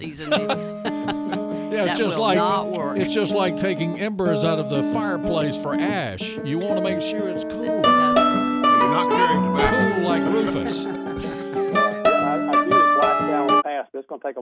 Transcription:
0.04 steel-string acoustic guitar E2
0.36 steel-string acoustic guitar G#3
0.53 steel-string acoustic guitar E3
0.85 steel-string acoustic guitar D4
1.03 steel-string acoustic guitar B2
1.34 steel-string acoustic guitar G#3
1.51 steel-string acoustic guitar E3
1.84 steel-string acoustic guitar D4
2.01 steel-string acoustic guitar E2
2.33 steel-string acoustic guitar G#3
2.49 steel-string acoustic guitar E3
2.80 steel-string acoustic guitar D4
2.97 steel-string acoustic guitar B2
3.29 steel-string acoustic guitar G#3
3.47 steel-string acoustic guitar E3
3.78 steel-string acoustic guitar D4
3.94 steel-string acoustic guitar E2
4.25 steel-string acoustic guitar G#3
4.44 steel-string acoustic guitar E3
4.74 steel-string acoustic guitar D4
4.92 steel-string acoustic guitar B2
5.23 steel-string acoustic guitar G#3
5.41 steel-string acoustic guitar E3
5.72 steel-string acoustic guitar D4
5.88 steel-string acoustic guitar B2
6.20 steel-string acoustic guitar A3
6.37 steel-string acoustic guitar D#3
6.69 steel-string acoustic guitar D#4
6.86 steel-string acoustic guitar F#2
7.18 steel-string acoustic guitar A3
7.35 steel-string acoustic guitar D#3
7.66 steel-string acoustic guitar D#4
7.84 steel-string acoustic guitar E2 B3, resonator guitar played with a steel bar D5
8.16 steel-string acoustic guitar D4, resonator guitar played with a steel bar E5
8.34 steel-string acoustic guitar G#3
8.63 resonator guitar played with a steel bar D5
8.80 steel-string acoustic guitar E2, resonator guitar played with a steel bar B4
9.11 steel-string acoustic guitar E4, resonator guitar played with a steel bar B4
9.30 steel-string acoustic guitar F#2
9.58 steel-string acoustic guitar G#2, resonator guitar played with a steel bar A4
9.78 steel-string acoustic guitar A2 G3
10.09 steel-string acoustic guitar C#4
10.26 steel-string acoustic guitar E3
10.76 steel-string acoustic guitar E2
11.06 steel-string acoustic guitar G4
11.24 steel-string acoustic guitar E3 C#4
11.55 steel-string acoustic guitar G4
11.71 steel-string acoustic guitar E2 G#3, resonator guitar played with a steel bar D5
12.04 steel-string acoustic guitar D4, resonator guitar played with a steel bar E5
12.21 steel-string acoustic guitar E3
12.53 resonator guitar played with a steel bar D5
12.70 steel-string acoustic guitar B2, resonator guitar played with a steel bar D5
13.02 steel-string acoustic guitar G#4, resonator guitar played with a steel bar E5
13.19 steel-string acoustic guitar E3 D4
13.49 steel-string acoustic guitar G#4, resonator guitar played with a steel bar D5

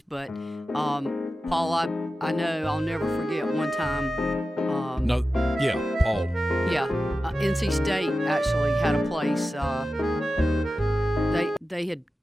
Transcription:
0.28 upright piano G#2
0.68 upright piano G#3 A#3 C4 D#4
1.05 upright piano G#3 A#3 C4 D#4
1.44 upright piano F2
1.82 upright piano F3 G#3 C4 D#4
2.21 upright piano F3 G#3 C4 D#4
2.62 upright bass G#1, accordion C5
2.90 accordion A#4
2.99 upright piano G#3 A#3 C4 D#4, accordion G#4
3.28 accordion G4
3.38 accordion G#4
3.42 upright piano G#3 A#3 C4 D#4
3.48 accordion C5
3.58 accordion D#5
3.82 upright bass F1
4.18 upright piano F3 G#3 C4 D#4
4.57 upright piano F3 G#3 C4 D#4
4.97 upright bass C2
5.34 upright piano G3 A#3 C4 E4, accordion F5
5.56 accordion E5
5.73 upright piano G3 A#3 C4 E4, accordion C5
5.94 accordion E5
6.13 upright bass F2, accordion C5
6.34 accordion A#4
6.50 upright piano F3 G#3 C4 F4
6.79 accordion G#4
6.89 upright bass A#1, upright piano F3 G#3 C4 F4, accordion G4
7.11 upright bass C2
7.31 upright bass C#2, accordion C#5
7.62 accordion C5
7.67 upright piano D#3 G#3 C#4 D#4, accordion A#4
8.00 accordion G#4
8.07 upright piano D#3 G#3 C#4 D#4, accordion C5
8.18 accordion C#5
8.29 accordion D5
8.46 upright bass A#1
8.84 upright piano F3 G#3 A#3 D4
9.21 upright piano F3 G#3 A#3 D4
9.61 upright bass D#2, accordion C5
9.92 accordion A#4
9.99 upright piano D#3 G#3 A#3 D#4, accordion G#4
10.20 accordion C#5
10.37 upright bass D#2, upright piano D#3 G3 A#3 D#4, accordion C5
10.64 accordion A#4
10.78 upright bass G#1, accordion G#4
11.16 upright piano D#3 G#3 C4 D#4

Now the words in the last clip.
But um, Paul, I I know I'll never forget one time. Um, No, yeah, Paul. Yeah. Uh, NC State actually had a place. Uh, they they had